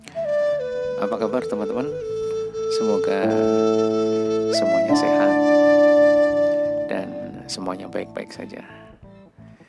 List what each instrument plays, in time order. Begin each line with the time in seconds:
0.15 dizi E5
0.25 dizi D5
0.60 dizi B4
1.19 dizi A4
1.30 dizi B4
1.40 dizi A4
1.50 dizi B4
1.60 dizi A4
1.72 dizi B4
1.80 dizi A4
1.92 dizi B4
2.01 dizi A4
2.52 dizi A4
3.23 hammered dulcimer A2
3.29 dizi A4
4.54 dizi E5
4.89 hammered dulcimer D3
4.93 dizi D5